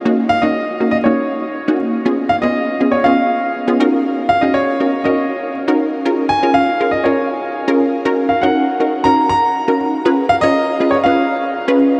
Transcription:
X:1
M:4/4
L:1/16
Q:1/4=120
K:Ebm
V:1 name="Grand piano"
z2 f e4 e d6 z2 | z2 f e4 d f6 z2 | z2 f e d4 e4 z4 | z2 a2 f3 e d6 z2 |
z2 f g4- g b2 b4 z2 | z2 f e4 d f6 z2 |]
V:2 name="Synth pluck"
[B,DEG]2 z [B,DEG]2 z [B,DEG] z [B,DEG]3 z2 [B,DEG]2 z | [CDFA]2 z [CDFA]2 z [CDFA] z [CDFA]3 z2 [CDFA] [DEGB]2- | [DEGB]2 z [DEGA]2 z [DEGB] z [DEGB]3 z2 [DEGB]2 z | [DFAB]2 z [DFAB]2 z [DFAB] z [DFAB]3 z2 [DFAB]2 z |
[DEGB]2 z [DEGB]2 z [DEGB] z [DEGB]3 z2 [DEGB]2 z | [DFAc]2 z [DFAd]2 z [DFAc] z [DFAc]3 z2 [DFAc]2 z |]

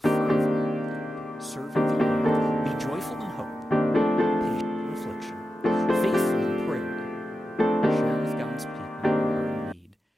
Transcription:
X:1
M:4/4
L:1/8
Q:"Swing 16ths" 1/4=124
K:Cdor
V:1 name="Grand piano"
[E,B,CDG] [E,B,CDG]3 z3 [E,B,CDG] | [E,B,CDG] [E,B,CDA]3 z3 [E,B,CDG] | [F,A,CDA] [F,A,CDA]3 z3 [F,A,CDA] | [F,A,CDc] [F,A,CDG]3 z3 [F,A,CDA] |
[E,B,CDG]3 z2 [E,B,CDG]3 |]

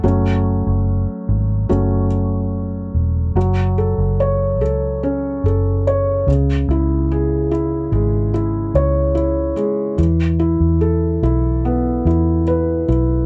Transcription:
X:1
M:4/4
L:1/16
Q:1/4=72
K:F#m
V:1 name="Felt piano"
[F,A,C]8 [F,A,C]2 z6 | F,2 A2 c2 A2 C2 A2 c2 C,2 | E2 G2 E2 G,2 E2 c2 E2 G,2 | E,2 E2 A2 E2 B,2 E2 B2 E2 |]
V:2 name="Fingered electric bass" clef=bass
F,,,3 F,,,2 z G,,,2 F,,,6 E,,,2 | F,,,3 F,,,3 C,,4 F,,,4 C,,2 | C,,6 G,,,4 C,,4 z2 | E,,3 E,,3 B,,,4 E,,4 B,,,2 |]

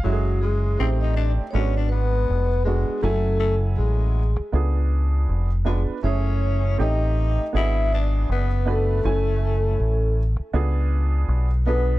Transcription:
X:1
M:4/4
L:1/16
Q:"Swing 16ths" 1/4=80
K:F#m
V:1 name="Vibraphone"
F2 G2 =c _e d2 ^c d B4 G2 | A2 A2 G4 z6 G2 | c4 _e4 =e2 d2 B2 A2- | A6 z8 B2 |]
V:2 name="Upright piano"
[G,CEFG]4 [A,=C_E=G]4 [^G,B,DF]4 z2 [G,B,DF]2 | [F,CEg]6 z2 [B,D^EG]4 z2 [B,DEB]2 | [A,CEG]4 [A,=C_E=G]4 [B,DF^G]4 z2 [B,DFB]2 | [A,CEg]6 z2 [B,D^EG]4 z2 [B,DEG]2 |]
V:3 name="Tenor saxophone"
F,2 G,2 =C _E D2 ^C D B,4 G,2 | A,2 A,2 G,4 z6 G,2 | C4 _E4 =E2 D2 B,2 A,2- | A,6 z8 B,2 |]
V:4 name="Fingered electric bass" clef=bass
F,,,4 A,,,3 z G,,,4 ^E,,,3 z | F,,,4 A,,,3 z C,,4 ^E,,,3 z | F,,,4 A,,,3 z G,,,4 F,,,4 | F,,,4 A,,,3 z C,,4 B,,,4 |]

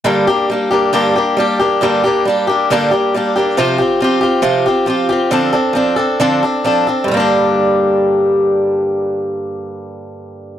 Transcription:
X:1
M:4/4
L:1/8
Q:1/4=136
K:Gm
V:1 name="Steel-string acoustic guitar"
[G,,D,G,B,DG] [G,B,DG] [G,B,DG] [G,B,DG] [G,,D,G,B,DG] [G,B,DG] [G,B,DG] [G,B,DG] | [G,,D,G,B,DG] [G,B,DG] [G,B,DG] [G,B,DG] [G,,D,G,B,DG] [G,B,DG] [G,B,DG] [G,B,DG] | [C,F,CFG] [CFG] [F,CFG] [CFG] [C,F,CFG] [CFG] [F,CFG] [CFG] | [D,F,CDA] [CDA] [F,CDA] [CDA] [D,F,CDA] [CDA] [F,CDA] [CDA] |
[G,,D,G,B,DG]8- | [G,,D,G,B,DG]8 |]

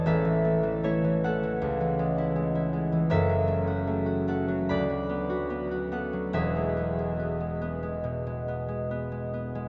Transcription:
X:1
M:4/4
L:1/16
Q:1/4=74
K:Emix
V:1 name="Harp"
[Acea]4 [Ec]2 [Af]8 z2 | [Ae]6 [Af]2 [db]6 [Af]2 | [Ge]16 |]
V:2 name="Harp" clef=bass
[A,,,E] E, A, E, A, E, A, E, C,, E, G, E G, E G, E, | [F,,,F,,] F, A, F A, F A, F, D,, F, B, F B, F B, F, | [E,,,E,,] G, B, G, B, G, B, G, B,, G, B, G, B, G, B, G, |]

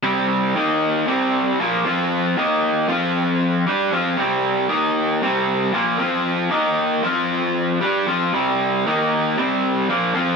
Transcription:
X:1
M:4/4
L:1/8
Q:1/4=116
K:Flyd
V:1 name="Overdriven electric guitar"
[C,G,C]2 [_E,_B,_E]2 [C,G,C]2 [_B,,F,B,] [F,CF]- | [F,CF] [_E,_B,_E]2 [F,CF]3 [G,DG] [F,CF] | [C,G,C]2 [_E,_B,_E]2 [C,G,C]2 [_B,,F,B,] [F,CF]- | [F,CF] [_E,_B,_E]2 [F,CF]3 [G,DG] [F,CF] |
[C,G,C]2 [_E,_B,_E]2 [C,G,C]2 [_B,,F,B,] [F,CF] |]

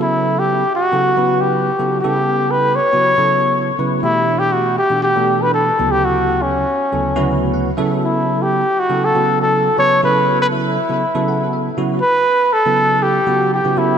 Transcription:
X:1
M:4/4
L:1/16
Q:1/4=120
K:Amix
V:1 name="Trumpet"
E3 G3 F4- F G4- G | G4 B2 c8 z2 | E3 G F2 G2 G3 B A3 G | F3 C8 z4 z |
E3 G3 F2 A3 A3 c2 | B3 B E8- E2 z2 | B4 A4 G4 G2 E2 |]
V:2 name="Tine electric piano"
z16 | z16 | z16 | z12 f2 e2 |
z16 | z8 z2 f2 e4 | z16 |]
V:3 name="Tine electric piano"
[C,F,B,EA]4- [C,F,B,EA] z2 [C,F,B,EA]2 [C,F,B,EB]4 z [C,F,B,EA]2 | [C,G,B,EA]6 z [C,F,B,EF]2 [C,F,B,EA]4 z [C,F,B,EB]2 | [B,,E,A,DG]6 z [B,,E,A,DG]2 [B,,E,A,DA]4 z [D,,C,F,B,EA]2- | [D,,C,F,B,EA]4- [D,,C,F,B,EA] z2 [D,,C,F,B,EA]2 [D,,C,F,B,EF]4 z [C,F,B,EA]2- |
[C,F,B,EA]4- [C,F,B,EA] z2 [C,F,B,EA]2 [C,F,B,EA]4 z [C,F,B,EB]2 | [C,F,B,EA]6 z [C,F,B,EA] z [C,F,B,EA]4 z [C,F,B,EF]2 | z4 z [C,F,B,EA]4 z [C,F,B,EF]3 [C,F,B,EF] [C,F,B,EA]2 |]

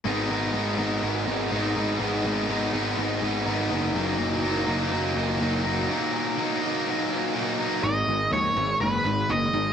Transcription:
X:1
M:4/4
L:1/8
Q:1/4=123
K:Abdor
V:1 name="Lead electric guitar"
z8 | z8 | z8 | z8 |
e2 d2 c2 e2 |]
V:2 name="Overdriven electric guitar" clef=bass
[A,,E,A,CE] [A,CE] [E,A,CE] [A,CE] [A,,E,A,CE]2 [E,A,CE] [A,CE] | [A,,E,A,CE] [A,CE] [E,A,CE] [A,CE] [A,,E,A,CE]2 [E,A,CE] [A,CE] | [E,,B,,E,G,B,E] [E,G,B,E] [E,G,B,E] [E,G,B,E] [E,,B,,E,G,B,E]2 [E,G,B,E] [E,G,B,E] | [E,,B,,E,G,B,E] [E,G,B,E] [E,G,B,E] [E,G,B,E] [E,,B,,E,G,B,E]2 [E,G,B,E] [E,G,B,E] |
[A,,E,] [A,,E,] [A,,F,] [A,,E,] [A,,E,] [A,,E,] [A,,E,] [A,,E,] |]
V:3 name="Distorted electric guitar" clef=bass
[A,,E,A,CE]2 [E,A,CE] [A,CE]2 [A,CE] [A,,E,A,CE]2 | [A,,E,A,CE]2 [E,A,CE] [A,CE]2 [A,CE] [A,,E,A,CE]2 | [E,,B,,E,G,B,E]2 [E,G,B,E] [E,G,B,E]2 [E,G,B,E] [E,,B,,E,G,B,E]2 | [E,,B,,E,G,B,E]2 [E,G,B,E] [E,G,B,E]2 [E,G,B,E] [E,,B,,E,G,B,E]2 |
[A,,E,] [A,,E,] [A,,F,] [A,,E,] [A,,E,] [A,,E,] [A,,E,] [A,,E,] |]
V:4 name="Picked electric bass" clef=bass
A,,, A,,, A,,, A,,, A,,, A,,, A,,, A,,, | A,,, A,,, A,,, A,,, A,,, A,,, A,,, G,,, | G,,, G,,, G,,, G,,, G,,, G,,, G,,, G,,, | z8 |
A,,, A,,, E,, A,,, G,,, A,,, G,,, A,,, |]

